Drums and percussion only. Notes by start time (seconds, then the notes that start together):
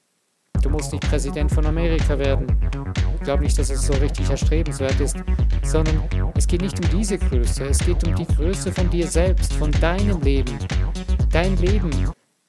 0.55 kick
0.79 finger snap
1.03 kick, clap
1.52 kick
1.64 clap
2.00 kick, clap
2.24 finger snap
2.48 kick
2.73 finger snap
2.97 kick, clap
3.45 kick
3.58 clap
3.93 kick, clap
4.18 finger snap
4.42 kick
4.66 finger snap
4.90 kick, clap
5.39 kick
5.51 clap
5.87 kick, clap
6.11 finger snap
6.36 kick
6.60 finger snap
6.84 kick, clap
7.32 kick
7.45 clap
7.80 kick, clap
8.05 finger snap
8.29 kick, shaker
8.53 finger snap, open hi-hat, shaker
8.67 shaker
8.77 kick, clap, shaker
9.02 open hi-hat, shaker
9.15 shaker
9.26 kick, shaker
9.39 clap
9.50 open hi-hat, shaker
9.64 shaker
9.74 kick, clap, shaker
9.98 finger snap, open hi-hat, shaker
10.12 shaker
10.23 kick, shaker
10.47 finger snap, open hi-hat, shaker
10.60 shaker
10.71 kick, clap, shaker
10.95 open hi-hat, shaker
11.09 shaker
11.19 kick, shaker
11.32 clap
11.44 open hi-hat, shaker
11.57 shaker
11.68 kick, clap, shaker
11.92 finger snap, open hi-hat, shaker
12.06 shaker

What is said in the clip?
Du musst nicht Präsident von Amerika werden. Ich glaube nicht, dass es so richtig erstrebenswert ist, sondern es geht nicht um diese Größe, es geht um die Größe von dir selbst, von deinem Leben. Dein Leben,